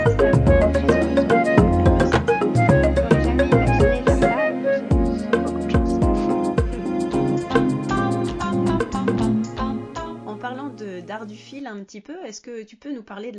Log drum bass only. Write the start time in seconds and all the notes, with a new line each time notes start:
0.06 G#1
0.33 C#2
0.47 D#2
1.58 F2
2.00 D#2
2.69 C#2
3.11 C#2
3.52 A#1